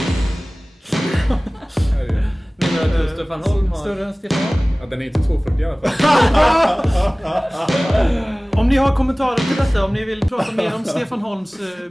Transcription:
0.08 kick, crash
0.92 snare
1.14 kick
1.77 kick
2.09 kick
2.62 snare
2.83 kick
3.46 kick
4.31 snare
4.52 kick
5.15 kick
5.47 kick
6.00 snare
6.21 kick
6.84 kick
7.69 snare
7.90 kick
8.53 kick
8.86 kick
9.38 snare
9.59 kick
10.22 kick

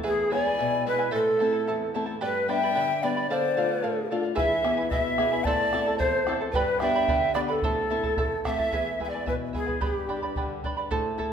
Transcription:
0.03 E2 E4 G#4 B4 E5 G#5
0.08 G#4
0.30 G#3 B3 E4 B4 D5 E5 G#5
0.46 E4 B4 G#5
0.59 B2 E4 B4 E5 G#5
0.86 G#3 B3 E4 B4 E5 G#5
0.99 E4 B4 G#5
1.11 A2 E4 A4 B4 C5 E5 A5
1.19 A4
1.39 A3 C4 E4 A4 E5 A5
1.53 E4 A4 A5
1.67 E2 E4 A4 E5 A5
1.94 A3 C4 E4 A4 E5 A5
2.06 E4 A4 A5
2.21 G2 G4 B4 D5 G5 B5
2.48 G3 B3 D4 B4 D5 E5 G5 B5
2.63 B4 D5 B5
2.75 D3 B4 D5 G5 B5
3.03 G3 B3 D4 B4 D5 G5 B5
3.16 B4 D5 B5
3.30 D3 A4 C5 D5 F5
3.57 A3 D4 F4 A4 D5 F5
3.69 D5 F5
3.83 A2 A4 D5 F5
4.11 A3 D4 F4 A4 D5 F5
4.23 D5 F5
4.35 E3 E4 G#4 B4 E5 G#5, bombo low
4.63 B3 E4 G#4 B4 E5 G#5, bombo rim
4.77 E4 B4 G#5
4.89 B2 E4 B4 D#5 E5 G#5, bombo low
5.00 E5
5.18 B3 E4 G#4 B4 E5 G#5, bombo rim
5.32 E4 B4 G#5
5.44 A2 E4 A4 C5 D5 E5 A5, bombo low
5.73 C4 E4 A4 E5 A5, bombo rim
5.87 E4 A4 A5
5.98 E2 E4 A4 C5 E5 A5, bombo low
6.26 C4 E4 A4 E5 A5, bombo rim
6.41 E4 A4 A5
6.52 G2 G4 B4 C5 G5, bombo low
6.56 B4 D5 B5
6.80 B3 D4 G4 B4 D5 E5 G5 G#5, bombo rim
6.84 B5
6.95 B4 D5 B5
7.08 D3 B4 D5 G5 B5, bombo low
7.34 B3 D4 G4 B4 D5 G5 B5, bombo rim
7.48 A4 B4 D5 B5
7.53 A4
7.62 A2 E4 A4 C5 E5 A5, bombo low
7.90 A3 C4 E4 A4 E5 A5
8.03 E4 A4 A5, bombo low
8.17 E2 E4 A4 E5 A5, bombo low
8.44 A3 C4 E4 A4 E5 F5 A5, bombo rim, bombo low
8.49 E5
8.58 E4 A4 A5, bombo low
8.72 E2 E4 G#4 B4 E5 G#5, bombo low
8.99 G#3 E4 B4 E5 G#5, bombo low
9.04 E5 G#5
9.09 D5
9.14 E4 B4 G#5
9.26 B2 E4 B4 E5 G#5, bombo low
9.53 G#3 E4 G#4 B4 E5 G#5, bombo low
9.67 E4 B4 G#5, bombo low
9.81 G2 G4 B4 D5 G5 B5, bombo low
10.09 D4 B4 D5 G5 B5, bombo low
10.22 B4 D5 B5
10.36 D3 B4 D5 G5 B5, bombo low
10.64 D4 B4 D5 G5 B5, bombo low
10.77 B4 D5 B5
10.91 A2 E4 A4 C5 E5 A5, bombo low
11.18 E4 A4 E5 A5, bombo low

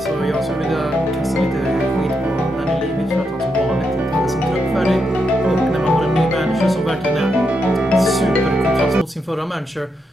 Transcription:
0.05 C2 E4 G4 D5
0.19 F#3 A4
0.34 C4 E4 E5
0.49 D4
0.63 E3 E4 G4 F#5
0.78 D4
0.92 E3 E5
0.97 E4
1.07 E4 A4
1.21 G3
1.27 E4
1.36 F#3 C5
1.51 G4
1.58 E4
1.65 F#4 E5
1.80 G4 D5
1.89 E4
1.94 F#3 A4
2.09 C4 E5
2.19 E4
2.23 D4
2.38 E3 G4 F#5
2.49 D4 E4
2.66 E3 E5
2.80 E4 A4
2.96 G3
3.10 F#3 E4 C5
3.25 G4
3.40 F#4 E5
3.54 C2 F#4 A4 E5
3.69 F#3 C5
3.83 C4 F#4 F#5
3.98 D4
4.12 E3 F#4 A4 A5
4.28 D4
4.42 E3 F#5
4.46 F#4
4.56 E4 C5
4.71 A3 C4
4.77 F#4
4.85 F#3 D5
5.01 A4
5.07 F#4
5.15 F#4 F#5
5.29 A4 E5
5.38 F#4
5.44 F#3 C5
5.58 C4 F#5
5.68 F#4
5.73 D4
5.87 E3 A4 A5
5.98 F#4
6.03 D4
6.16 E3 F#5
6.29 E4 F#4 C5
6.46 A3 C4
6.59 F#3 F#4 D5
6.75 A4
6.89 F#4 F#5
7.04 C2 G4 A4 D5
7.19 G3 B4
7.33 B3 D4 G4 E5
7.48 E4
7.62 F#3 G4 A4 F#5
7.78 E4
7.92 F#3 E5
7.96 G4
8.06 F#4 A4
8.20 A3 D4
8.27 G4
8.35 G3 G4 B4
8.50 A4
8.58 G4
8.65 G4 E5
8.79 A4 D5
8.88 G4
8.94 G3 B4

